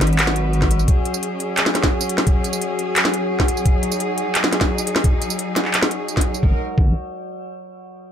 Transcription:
Already playing: synth drone F#3 F#4, cello section G#3 D#4 B4
0.01 wobble bass G#1, snare, closed hi-hat
0.07 closed hi-hat
0.13 closed hi-hat
0.19 clap, closed hi-hat
0.27 snare
0.36 closed hi-hat
0.53 closed hi-hat
0.62 kick, snare
0.71 closed hi-hat
0.79 tambourine
0.88 cello section F#3 C#4 G#4, kick, closed hi-hat
1.05 closed hi-hat
1.14 tambourine
1.23 closed hi-hat
1.40 closed hi-hat
1.57 clap, closed hi-hat
1.66 snare
1.75 snare, closed hi-hat
1.83 kick, snare
2.01 tambourine
2.09 closed hi-hat
2.18 snare
2.27 kick, closed hi-hat
2.44 closed hi-hat, tambourine
2.53 tambourine
2.62 closed hi-hat
2.79 closed hi-hat
2.96 clap, closed hi-hat
3.05 snare
3.14 closed hi-hat
3.40 kick, snare
3.48 closed hi-hat
3.57 tambourine
3.66 cello section D#4, kick, closed hi-hat
3.83 closed hi-hat
3.92 tambourine
4.00 closed hi-hat
4.18 closed hi-hat
4.35 clap, closed hi-hat
4.44 snare
4.53 snare, closed hi-hat
4.61 kick, snare
4.78 tambourine
4.87 closed hi-hat
4.96 snare
5.04 kick, closed hi-hat
5.22 closed hi-hat, tambourine
5.30 tambourine
5.39 closed hi-hat
5.56 snare, closed hi-hat
5.65 clap
5.74 clap, closed hi-hat
5.82 snare
5.91 closed hi-hat
6.08 closed hi-hat, tambourine
6.17 kick, snare
6.21 closed hi-hat
6.34 tambourine
6.43 wobble bass G#1, cello section G#3 D#4 A#4, kick
6.78 wobble bass G#1, kick

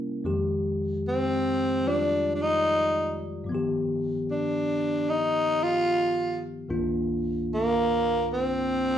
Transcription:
Already playing: tine electric piano C3 G3 A#3 C#4 E4
0.24 tine electric piano F2 D#3 F3 G#3 G4
1.08 tenor saxophone C4
1.85 tine electric piano F3 G3 F4 D5, tenor saxophone D4
2.35 tenor saxophone D4
2.42 tenor saxophone D#4
3.44 tine electric piano G2 F3
3.49 tine electric piano D#3 B3
3.55 tine electric piano G4
4.31 tenor saxophone D4
5.09 tenor saxophone D#4
5.63 tenor saxophone F4
6.69 tine electric piano C2 G2 D#3 A#3 D4 F4
7.54 tenor saxophone A#3
8.33 tenor saxophone C4

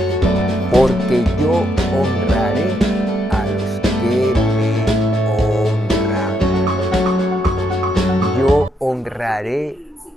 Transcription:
Already playing: upright piano F#1 F#2 F#3 A3 C#4 A4 C#5, picked electric bass F#2
0.09 steel-string acoustic guitar F#4 A4 C#5, snare
0.21 upright piano F#1 F#2 F#3 B3 D4 A4 D5, steel-string acoustic guitar F#2 F#3 A3 B3 A4 D5, picked electric bass F#2, kick, snare
0.35 snare
0.47 steel-string acoustic guitar A3 B3 A4 D5, snare
0.60 steel-string acoustic guitar A3 B3 A4 D5
0.73 steel-string acoustic guitar F#2 F#3 A3 B3 A4 D5, picked electric bass F#3, kick, snare
0.87 snare
0.98 steel-string acoustic guitar A3 B3 A4 D5, upright piano F#5, snare
1.13 snare
1.24 picked electric bass F#2, upright piano E5, kick, snare
1.37 steel-string acoustic guitar A3 B3 A4 D5, snare
1.51 steel-string acoustic guitar A3 B3 A4 D5, snare
1.76 steel-string acoustic guitar F#2 F#3 A3 B3 A4 D5, picked electric bass F#2, upright piano D5, kick, snare
2.02 steel-string acoustic guitar A3 B3 A4 D5, snare
2.15 steel-string acoustic guitar A3 B3 A4 D5
2.28 upright piano G1 G2 G3 B3 D4 A4 D5, picked electric bass G2, steel-string acoustic guitar G3 A3 B3 A4 D5, kick, snare
2.54 steel-string acoustic guitar A3 B3 A4 D5, snare
2.67 steel-string acoustic guitar A3 A4 D5, snare
2.80 steel-string acoustic guitar G3 A3 B3 A4 D5, picked electric bass G3, kick, snare
2.94 snare
3.05 steel-string acoustic guitar A3 B3 A4 D5, snare
3.32 picked electric bass G2, kick, snare
3.44 steel-string acoustic guitar A3 A4 D5, snare
3.57 steel-string acoustic guitar A3 B3 A4 D5, snare
3.83 picked electric bass G2, steel-string acoustic guitar G3 A3 B3 A4 D5, kick, snare
4.09 steel-string acoustic guitar A3 B3 A4 D5, snare
4.22 steel-string acoustic guitar A3 A4 D5, snare
4.35 upright piano A1 A2 A3 C#4 E4 C#5 E5, picked electric bass A2, steel-string acoustic guitar A3 C#4 E4 A4 C#5, kick, snare
4.49 snare
4.60 steel-string acoustic guitar C#4 E4 A4 C#5, snare
4.73 steel-string acoustic guitar E4 A4 C#5, snare
4.87 picked electric bass A2, steel-string acoustic guitar A3 C#4 E4 A4 C#5, kick, snare
5.00 snare
5.12 steel-string acoustic guitar C#4 E4 A4 C#5, upright piano C#5, snare
5.39 picked electric bass A2, upright piano E5, kick, snare
5.51 steel-string acoustic guitar E4 A4 C#5
5.63 steel-string acoustic guitar C#4 E4 A4 C#5, snare
5.89 picked electric bass G2, steel-string acoustic guitar A3 C#4 E4 A4 C#5, upright piano E5, kick, snare
6.14 steel-string acoustic guitar C#4 E4 A4 C#5, upright piano F#5, snare
6.27 steel-string acoustic guitar E4 A4 C#5
6.39 upright piano F#1 F#2 F#3 A3 C#4 A4 C#5, picked electric bass F#2, steel-string acoustic guitar F#3 C#4 F#4 A4 C#5, kick, snare
6.53 upright piano F#5, snare
6.65 steel-string acoustic guitar C#4 F#4 A4 C#5, upright piano C#6, snare
6.78 steel-string acoustic guitar F#4 A4 C#5, upright piano C#5, snare
6.91 steel-string acoustic guitar F#3 C#4 F#4 A4 C#5, picked electric bass F#3, upright piano F#5, kick, snare
7.06 upright piano C#6, snare
7.17 steel-string acoustic guitar C#4 F#4 A4 C#5, upright piano C#5, snare
7.31 upright piano F#5
7.44 picked electric bass F#2, upright piano C#6, kick, snare
7.57 steel-string acoustic guitar F#4 A4 C#5, upright piano C#5, snare
7.69 steel-string acoustic guitar C#4 F#4 A4 C#5, upright piano F#5, snare
7.83 upright piano C#6
7.95 picked electric bass F#2, steel-string acoustic guitar F#3 C#4 F#4 A4 C#5, upright piano C#5, kick, snare
8.09 upright piano F#5
8.20 steel-string acoustic guitar C#4 F#4 A4 C#5, upright piano C#6, snare
8.34 steel-string acoustic guitar F#4 A4 C#5, upright piano C#5
8.48 picked electric bass F#2, upright piano D5, kick, snare
8.60 upright piano B5

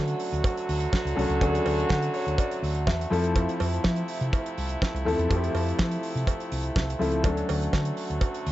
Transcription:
Already playing: fingered electric bass D3, french horn section D3 F#3 A3 F#4, grand piano F#3 A3 C#4 D4 A4
0.08 closed hi-hat
0.20 open hi-hat
0.32 fingered electric bass D2, closed hi-hat
0.44 kick, closed hi-hat, cowbell
0.57 closed hi-hat
0.69 fingered electric bass D2, open hi-hat
0.80 closed hi-hat
0.93 kick, snare, cowbell
1.05 fingered electric bass C#2, closed hi-hat
1.16 fingered electric bass C2, grand piano F#3 A3 C#4 D4 A4, open hi-hat
1.29 fingered electric bass C#2, closed hi-hat
1.40 fingered electric bass D2, grand piano F#3 A3 C#4 D4 G#4, kick, closed hi-hat, cowbell
1.48 grand piano A4
1.55 closed hi-hat
1.66 fingered electric bass D2, open hi-hat, cowbell
1.80 closed hi-hat
1.89 fingered electric bass D3, kick, snare, cowbell
2.02 closed hi-hat
2.14 grand piano C#5, open hi-hat
2.27 fingered electric bass D2, closed hi-hat
2.38 grand piano D5, kick, closed hi-hat, cowbell
2.51 closed hi-hat
2.63 fingered electric bass D2, open hi-hat
2.75 closed hi-hat
2.87 fingered electric bass E2, grand piano E5, kick, snare, cowbell
3.01 closed hi-hat
3.10 fingered electric bass F2, french horn section C3 F3 E4, grand piano F3 A3 C4 E4 A4, open hi-hat
3.24 closed hi-hat
3.36 kick, closed hi-hat, cowbell
3.49 closed hi-hat
3.60 fingered electric bass F2, open hi-hat, cowbell
3.74 closed hi-hat
3.84 fingered electric bass F3, kick, snare, cowbell
3.96 closed hi-hat
4.08 open hi-hat
4.21 fingered electric bass C3, closed hi-hat
4.33 kick, closed hi-hat, cowbell
4.46 closed hi-hat
4.58 fingered electric bass C2, open hi-hat
4.69 closed hi-hat
4.82 kick, snare, cowbell
4.94 fingered electric bass C2, closed hi-hat
5.05 fingered electric bass D#2, grand piano F3 A3 C4 E4 A4, open hi-hat
5.19 fingered electric bass E2, closed hi-hat
5.29 fingered electric bass F2, grand piano F3 A3 C4 E4 G4, kick, closed hi-hat, cowbell
5.37 grand piano A4
5.44 closed hi-hat
5.54 fingered electric bass F2, open hi-hat, cowbell
5.69 closed hi-hat
5.79 fingered electric bass F3, kick, snare, cowbell
5.91 closed hi-hat
6.03 open hi-hat
6.15 fingered electric bass C3, closed hi-hat
6.27 kick, closed hi-hat, cowbell
6.40 closed hi-hat
6.52 fingered electric bass C2, open hi-hat
6.63 closed hi-hat
6.76 fingered electric bass C2, kick, snare, cowbell
6.90 closed hi-hat
6.99 fingered electric bass C#2, grand piano F3 A3 C4 E4 A4, open hi-hat
7.12 closed hi-hat
7.22 fingered electric bass D2, french horn section D3 F#3 F#4, grand piano F#3 A3 C#4 D4 A4, kick, closed hi-hat, cowbell
7.37 closed hi-hat
7.49 fingered electric bass D2, open hi-hat, cowbell
7.62 closed hi-hat
7.73 fingered electric bass D3, kick, snare, cowbell
7.85 closed hi-hat
7.97 open hi-hat
8.10 fingered electric bass D2, closed hi-hat
8.21 kick, closed hi-hat, cowbell
8.34 closed hi-hat
8.46 fingered electric bass D2, open hi-hat

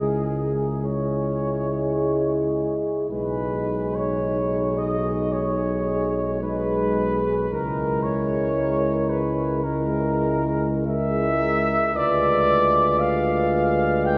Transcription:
Already playing: tuba C#2, trombone G#3, euphonium E4, french horn section G#4, trumpet section G#4
0.83 trombone G#3, euphonium E4, french horn section G#4, trumpet section C#5
3.10 tuba B1, trombone G#3, euphonium D#4, french horn section G#4, trumpet section B4
3.94 trumpet section C#5
4.76 trumpet section D#5
5.32 trumpet section C#5
6.41 trombone G#3, euphonium D#4, french horn section G#4, trumpet section B4
7.52 tuba C#2, trombone G#3, euphonium E4, trumpet section A#4, french horn section A#4
8.02 trumpet section C#5
9.09 trumpet section B4
9.64 trombone G#3, euphonium E4, trumpet section A#4, french horn section A#4
10.86 trombone G#3, euphonium E4, french horn section A#4, trumpet section E5
11.94 tuba D2, trombone G#3, euphonium F4, french horn section B4, trumpet section D5
12.99 trumpet section F5
14.05 trumpet section G5

